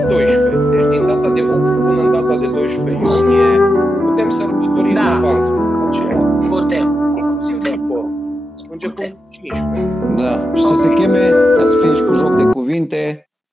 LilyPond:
<<
  \new Staff \with { instrumentName = "Alto flute" } { \time 3/4 \key d \major \tempo 4 = 59 b'8 a'8 fis'2 | g'8. fis'16 e'8 d'8 fis'8 e'8 | d'2 r4 | r4 e'8 b'8 a'8 fis'8 | }
  \new Staff \with { instrumentName = "Grand piano" } { \time 3/4 \key d \major d,16 b16 d16 d'16 fis'16 b16 d16 b16 fis'16 b16 d'16 d16 | e,16 b16 g16 d'16 e'16 b16 g16 b16 e,16 b16 gis16 d'16 | <d, fis b d' e'>2. | d,16 fis16 b16 d'16 e'16 d'16 b16 d'16 e'16 b16 fis16 a,16 | }
>>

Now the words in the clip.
12. Deci din data de 8 până în data de 12 iunie putem sărbători da. în avans aceea putem. Inclusiv după, începând cu 15. Da, și okay. să se cheme, ca să fie și cu joc de cuvinte